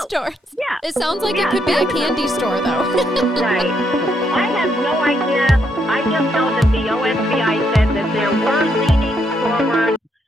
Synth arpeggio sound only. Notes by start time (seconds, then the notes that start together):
0.96 B3
1.10 D4
1.24 F#4
1.39 B4
1.53 B3
1.67 D4
1.81 F#4
1.95 B4
2.09 B3
2.23 D4
2.37 F#4
2.52 B4
2.66 B3
2.80 D4
2.94 F#4
3.08 B4
3.22 B3
3.37 D4
3.51 F#4
3.65 B4
3.79 B3
3.93 D4
4.08 F#4
4.22 B4
4.36 B3
4.50 D4
4.64 F#4
4.78 B4
4.92 B3
5.07 D4
5.21 F#4
5.35 B4
5.49 A3
5.63 C#4
5.77 E4
5.92 A4
6.06 A3
6.20 C#4
6.34 E4
6.48 A4
6.62 A3
6.76 C#4
6.91 E4
7.05 A4
7.19 A3
7.33 C#4
7.47 E4
7.61 A4
7.75 A3
7.90 C#4
8.04 E4
8.18 A4
8.32 A3
8.46 C#4
8.61 E4
8.75 A4
8.89 A3
9.03 C#4
9.17 E4
9.31 A4
9.45 A3
9.59 C#4
9.74 E4
9.88 A4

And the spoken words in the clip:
stores. Yeah, It sounds like Yeah, it could be a candy store, though. right. I have no idea. I just know that the OSBI said that there were leanings towards